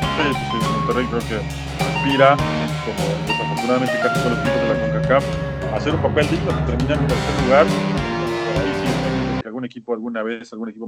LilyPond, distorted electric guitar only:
\new Staff \with { instrumentName = "Distorted electric guitar" } { \time 4/4 \key des \lydian \tempo 4 = 102 <des aes des'>8 r2. r8 | <ees bes ees'>8 r2. <des aes des'>8 | r1 | <c g c'>8 <g d' g'>4 <bes f' bes'>4 <g d' g'>8 <c g c'>4 | }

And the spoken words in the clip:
Sí, sí, sí. Monterrey creo que aspira, como desafortunadamente casi todos los equipos de la CONCACAF, a hacer un papel digno, terminar en tercer lugar. Bueno, por ahí sí el sueño es de que algún equipo alguna vez, algún equipo